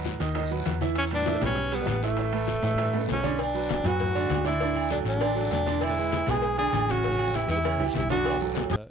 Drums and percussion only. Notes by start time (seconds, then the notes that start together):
0.05 high bongo, high conga, short guiro, maracas
0.20 high timbale, short guiro, maracas
0.35 high bongo, high conga, high timbale, long guiro, maracas
0.50 high conga, maracas
0.65 high bongo, low bongo, high conga, high timbale, short guiro, maracas
0.81 high bongo, high conga, short guiro, maracas
0.95 high bongo, high conga, high timbale, long guiro, maracas
1.11 high bongo, high conga, high timbale, maracas
1.26 high bongo, high conga, short guiro, maracas
1.41 high bongo, high conga, low conga, high timbale, short guiro, maracas
1.55 high bongo, high conga, long guiro, maracas
1.72 high conga, high timbale, maracas
1.86 high bongo, low bongo, high conga, high timbale, low timbale, short guiro, maracas
2.02 short guiro, maracas
2.17 high bongo, high conga, high timbale, long guiro, maracas
2.32 high bongo, high conga, high timbale, maracas
2.47 high bongo, high conga, short guiro, maracas
2.63 high timbale, short guiro, maracas
2.77 high bongo, high conga, high timbale, long guiro, maracas
2.93 high conga, high timbale, maracas
3.08 high bongo, low bongo, high conga, short guiro, maracas
3.13 low timbale
3.23 high bongo, high conga, low timbale, short guiro, maracas
3.39 cowbell, high conga, low agogo, long guiro, maracas
3.54 high conga, maracas
3.69 cowbell, high conga, low agogo, short guiro, maracas
3.84 cowbell, high conga, low conga, low agogo, short guiro, maracas
3.99 cowbell, high conga, low conga, long guiro, maracas
4.14 high conga, low agogo, maracas
4.29 cowbell, high conga, low timbale, low agogo, short guiro, maracas
4.45 cowbell, high conga, short guiro, maracas
4.60 cowbell, high conga, low agogo, long guiro, maracas
4.76 high conga, low agogo, maracas
4.90 cowbell, high conga, short guiro, maracas
5.05 short guiro, maracas
5.20 cowbell, high conga, low agogo, long guiro, maracas
5.36 high conga, low agogo, maracas
5.51 cowbell, high conga, low timbale, low agogo, short guiro, maracas
5.66 high conga, short guiro, maracas
5.81 cowbell, high conga, low agogo, long guiro, maracas
5.98 high conga, maracas
6.12 cowbell, high conga, low agogo, short guiro, maracas
6.26 cowbell, high conga, low conga, low agogo, short guiro, maracas
6.42 cowbell, high conga, long guiro, maracas
6.57 high conga, low agogo, maracas
6.73 cowbell, high conga, low timbale, low agogo, short guiro, maracas
6.88 cowbell, high conga, short guiro, maracas
7.03 cowbell, high conga, low agogo, long guiro, maracas
7.19 high conga, low agogo, maracas
7.33 cowbell, high conga, short guiro, maracas
7.48 short guiro, maracas
7.64 cowbell, high conga, low agogo, long guiro, maracas
7.80 high conga, low agogo, maracas
7.95 cowbell, high conga, low timbale, low agogo, short guiro, maracas
8.09 high conga, short guiro, maracas
8.24 cowbell, high conga, low agogo, long guiro, maracas
8.40 high conga, maracas
8.55 cowbell, high conga, low agogo, short guiro, maracas
8.70 cowbell, high conga, low conga, low agogo, short guiro, maracas